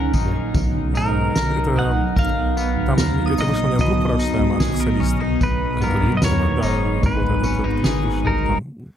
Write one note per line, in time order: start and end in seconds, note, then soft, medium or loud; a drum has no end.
0.00 0.12 C#2 medium
0.00 0.54 A#2 medium
0.00 0.51 F#3 medium
0.00 0.51 C#4 medium
0.00 0.63 C#4 medium
0.00 0.13 D#4 medium
0.00 6.99 D#4 medium
0.00 0.63 A#4 medium
0.00 0.11 F#5 medium
0.13 0.53 A#1 medium
0.13 0.94 D#4 medium
0.13 kick medium
0.13 tambourine medium
0.54 1.32 B1 loud
0.54 6.99 F#3 medium
0.54 6.99 B3 medium
0.54 kick loud
0.54 floor tom loud
0.54 tambourine medium
0.95 1.76 D#4 medium
0.95 1.80 A#4 medium
0.95 tambourine medium
1.35 2.13 B1 loud
1.35 2.15 A#4 medium
1.35 snare loud
1.35 tambourine medium
1.76 3.38 D#4 medium
1.76 2.19 F#5 loud
1.76 floor tom medium
2.16 2.94 B1 loud
2.16 2.96 A#4 medium
2.16 3.40 F5 loud
2.16 kick medium
2.16 floor tom medium
2.16 tambourine medium
2.57 5.81 B3 medium
2.57 tambourine medium
2.77 floor tom medium
2.98 3.36 D#2 medium
2.98 4.60 A#4 medium
2.98 snare loud
2.98 tambourine loud
3.26 6.43 D#6 medium
3.38 3.77 A#1 medium
3.38 4.19 D#4 medium
3.38 3.80 D#5 medium
3.38 tambourine medium
3.79 4.56 B1 loud
3.79 7.03 B2 medium
3.79 5.47 D#5 loud
3.79 floor tom loud
3.79 tambourine medium
4.19 5.00 D#4 medium
4.19 tambourine medium
4.40 floor tom medium
4.60 5.37 B1 loud
4.60 4.80 G#4 medium
4.60 snare loud
4.60 tambourine medium
4.80 5.41 A#4 medium
5.00 5.20 C#4 medium
5.00 floor tom medium
5.20 6.62 D#4 soft
5.41 6.18 B1 loud
5.41 5.84 B4 medium
5.41 kick medium
5.41 floor tom medium
5.41 tambourine medium
5.81 7.47 B3 medium
5.81 6.14 A#4 medium
5.81 tambourine medium
6.02 floor tom medium
6.17 6.23 D#5 medium
6.22 6.61 D#2 loud
6.22 7.11 A#4 medium
6.22 7.07 C#5 medium
6.22 snare loud
6.22 tambourine loud
6.62 7.01 F#1 medium
6.62 7.43 D#4 medium
6.62 tambourine medium
7.03 7.80 G#1 loud
7.03 8.60 G#2 medium
7.03 8.60 G#3 medium
7.03 8.60 B3 medium
7.03 8.60 D#4 medium
7.03 8.60 F#4 medium
7.03 8.30 B4 medium
7.03 8.60 A#5 medium
7.03 kick loud
7.03 floor tom loud
7.03 tambourine medium
7.44 7.64 C#4 medium
7.44 tambourine medium
7.64 8.23 D#4 medium
7.84 8.60 G#1 loud
7.84 8.60 G#4 medium
7.84 snare loud
7.84 tambourine medium
8.25 8.60 D#4 medium
8.25 8.60 A#4 medium
8.25 floor tom medium